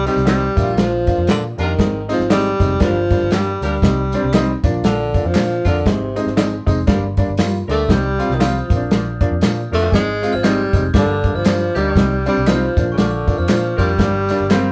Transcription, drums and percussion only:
0.07 closed hi-hat, tambourine
0.17 snare
0.27 snare, clap, closed hi-hat, tambourine
0.57 kick, closed hi-hat, tambourine
0.78 snare, closed hi-hat, tambourine
1.07 kick, closed hi-hat, tambourine
1.27 snare, clap, closed hi-hat, tambourine
1.58 closed hi-hat, tambourine
1.79 kick, snare, closed hi-hat, tambourine
2.09 closed hi-hat, tambourine
2.20 snare
2.30 snare, clap, closed hi-hat, tambourine
2.60 kick, closed hi-hat, tambourine
2.80 kick, snare, closed hi-hat, tambourine
3.11 kick, closed hi-hat, tambourine
3.31 snare, clap, closed hi-hat, tambourine
3.62 closed hi-hat, tambourine
3.82 kick, snare, closed hi-hat, tambourine
4.12 closed hi-hat, tambourine
4.33 snare, clap, closed hi-hat, tambourine
4.64 kick, closed hi-hat, tambourine
4.84 snare, closed hi-hat, tambourine
5.14 kick, closed hi-hat, tambourine
5.34 snare, clap, closed hi-hat, tambourine
5.65 kick, closed hi-hat, tambourine
5.86 kick, snare, closed hi-hat
6.16 closed hi-hat, tambourine
6.27 snare
6.37 snare, clap, closed hi-hat, tambourine
6.67 kick, closed hi-hat, tambourine
6.87 kick, snare, closed hi-hat, tambourine
7.17 kick, closed hi-hat, tambourine
7.37 snare, clap, closed hi-hat, tambourine
7.69 closed hi-hat, tambourine
7.89 kick, snare, closed hi-hat, tambourine
8.20 closed hi-hat, tambourine
8.31 snare
8.41 snare, clap, closed hi-hat, tambourine
8.70 kick, closed hi-hat, tambourine
8.91 snare, closed hi-hat, tambourine
9.21 kick, closed hi-hat
9.41 snare, clap, closed hi-hat, tambourine
9.73 closed hi-hat, tambourine
9.92 kick, snare, closed hi-hat, tambourine
10.23 closed hi-hat, tambourine
10.44 snare, clap, closed hi-hat, tambourine
10.73 kick, closed hi-hat, tambourine
10.94 kick, snare, closed hi-hat, tambourine
11.24 kick, closed hi-hat
11.45 snare, clap, closed hi-hat, tambourine
11.76 closed hi-hat, tambourine
11.96 kick, snare, closed hi-hat, tambourine
12.26 closed hi-hat, tambourine
12.47 snare, clap, closed hi-hat, tambourine
12.77 kick, closed hi-hat, tambourine
12.98 snare, closed hi-hat, tambourine
13.28 kick, closed hi-hat, tambourine
13.48 snare, clap, closed hi-hat, tambourine
13.78 kick, closed hi-hat, tambourine
13.99 kick, snare, closed hi-hat
14.29 closed hi-hat, tambourine
14.50 snare, clap, closed hi-hat, tambourine

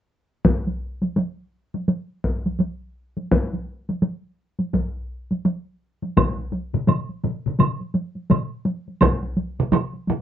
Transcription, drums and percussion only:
0.45 taiko, taiko high
0.67 taiko high
1.02 taiko high
1.16 taiko high
1.74 taiko high
1.88 taiko high
2.24 taiko
2.46 taiko high
2.60 taiko high
3.17 taiko high
3.31 taiko, taiko high
3.53 taiko high
3.89 taiko high
4.02 taiko high
4.59 taiko high
4.74 taiko, taiko high
5.31 taiko high
5.45 taiko high
6.02 taiko high
6.17 taiko, taiko low-mid, taiko high, high woodblock
6.38 taiko high
6.52 taiko high
6.73 taiko low-mid, taiko high
6.87 taiko low-mid, taiko high, high woodblock
7.09 taiko high
7.24 taiko low-mid, taiko high
7.46 taiko low-mid, taiko high
7.59 taiko low-mid, taiko high, high woodblock
7.80 taiko high
7.94 taiko high
8.15 taiko high
8.30 taiko low-mid, taiko high, high woodblock
8.65 taiko high
8.88 taiko high
9.01 taiko, taiko mid, taiko high, high woodblock
9.23 taiko high
9.37 taiko high
9.59 taiko mid, taiko high
9.72 taiko mid, taiko high, high woodblock
9.93 taiko high
10.07 taiko mid, taiko high

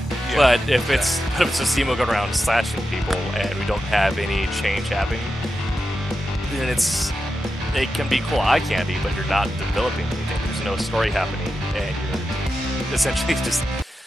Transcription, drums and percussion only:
0.11 snare, open hi-hat
0.44 kick, open hi-hat
0.78 snare, open hi-hat
0.94 kick
1.11 open hi-hat
1.27 kick
1.44 snare, open hi-hat
1.61 snare
1.77 kick, crash
2.11 snare, crash
2.35 kick
2.44 kick, crash
2.77 snare, crash
3.02 kick
3.10 kick, crash
3.44 snare, crash
3.68 kick
3.77 kick, crash
4.10 snare, crash
4.35 kick
4.43 kick, crash
4.77 snare, crash
5.02 kick
5.10 kick, crash
5.44 snare, crash
5.69 kick
5.77 kick, crash
6.10 snare, crash
6.35 kick
6.44 kick, crash
6.77 snare, crash
7.02 kick
7.10 kick, crash
7.44 snare, crash
7.69 kick
7.77 kick, crash
8.11 snare, crash
8.36 kick
8.44 kick, crash
8.78 snare, crash
9.03 kick
9.11 kick, crash
9.45 snare, crash
9.70 kick
9.78 kick, crash
10.11 snare, crash
10.37 kick
10.45 kick, crash
10.79 snare, crash
11.04 kick
11.12 kick, crash
11.46 snare, crash
11.71 kick
11.80 kick, crash
12.14 snare, crash
12.31 snare
12.46 kick, crash
12.64 crash
12.80 snare, crash
12.97 kick, crash
13.13 kick, crash
13.30 crash
13.46 snare, crash
13.62 kick, crash
13.79 crash

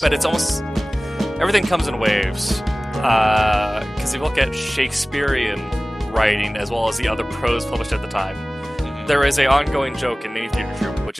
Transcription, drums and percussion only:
0.06 kick, ride
0.33 snare, clap, ride
0.49 kick, ride
0.76 kick, snare, clap, ride
0.93 kick, ride
1.20 snare, clap, ride
1.36 ride
1.64 snare, clap, ride
1.80 kick, ride
2.07 snare, clap, ride
2.23 kick, ride
2.49 kick, snare, clap, ride
2.67 kick, snare
2.94 clap, high tom
3.10 mid tom
3.25 mid tom
3.38 clap, floor tom
3.46 floor tom
3.53 kick, closed hi-hat
3.82 cross-stick, closed hi-hat
3.97 kick, closed hi-hat
4.25 kick, cross-stick, closed hi-hat
4.41 kick, closed hi-hat
4.68 cross-stick, closed hi-hat
4.85 closed hi-hat
5.12 cross-stick, closed hi-hat
5.28 kick, closed hi-hat
5.56 cross-stick, closed hi-hat
5.72 kick, closed hi-hat
6.00 kick, cross-stick, closed hi-hat
6.16 kick, closed hi-hat
6.44 cross-stick, closed hi-hat
6.60 closed hi-hat
6.87 cross-stick, closed hi-hat
7.03 kick, closed hi-hat
7.31 cross-stick, closed hi-hat
7.47 kick, closed hi-hat
7.75 kick, cross-stick, closed hi-hat
7.91 kick, closed hi-hat
8.18 cross-stick, closed hi-hat
8.35 closed hi-hat
8.63 cross-stick, closed hi-hat
8.79 kick, closed hi-hat
9.07 cross-stick, closed hi-hat
9.23 kick, closed hi-hat
9.51 kick, cross-stick, closed hi-hat
9.67 kick, closed hi-hat
9.94 cross-stick, closed hi-hat
10.53 kick, crash
10.81 snare, ride
10.97 kick, ride

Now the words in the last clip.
but it's almost everything comes in waves. Because if you look at Shakespearean writing as well as the other prose published at the time, Mhm. there is a ongoing joke in any theater troupe, which